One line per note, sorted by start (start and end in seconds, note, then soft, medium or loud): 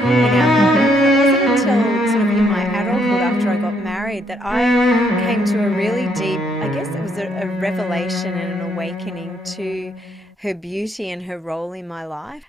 0.03 0.37 B2 medium
0.03 0.39 B3 loud
0.40 0.76 D#4 loud
0.76 1.46 C#4 loud
1.46 1.64 B3 medium
1.64 1.81 G#3 medium
1.81 2.18 A#3 medium
2.16 2.55 G#3 medium
2.55 2.93 F#3 medium
2.94 3.32 B3 loud
3.31 3.71 G#3 medium
4.51 4.89 B3 medium
4.91 5.11 A#3 medium
5.11 5.31 F#3 medium
5.30 5.72 G#3 medium
5.72 6.16 F#3 medium
6.16 6.62 D#3 medium
6.63 6.87 C#3 medium
6.86 7.11 E3 medium
7.11 9.76 F#3 medium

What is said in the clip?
in our mm-hmm. home. Mm-hmm. And it wasn't until sort of in my adulthood after I got married that I came to a really deep, I guess it was a, a revelation and an awakening to her beauty and her role in my life.